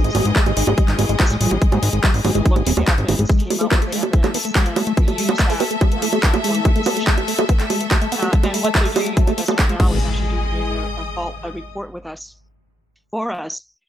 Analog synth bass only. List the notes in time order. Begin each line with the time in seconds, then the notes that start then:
0.04 G#1
0.15 G#1
0.25 G#1
0.46 G#1
0.57 G#1
0.67 G#1
0.88 G#1
0.99 G#1
1.09 G#1
1.30 A1
1.41 A1
1.51 A1
1.72 G#2
1.83 G#1
1.93 G#1
2.14 G#1
2.25 G#1
2.35 G#1
2.56 G#1
2.67 D#1
2.77 D#1
2.98 G#1
3.09 G#1
3.19 G#1
9.80 G#1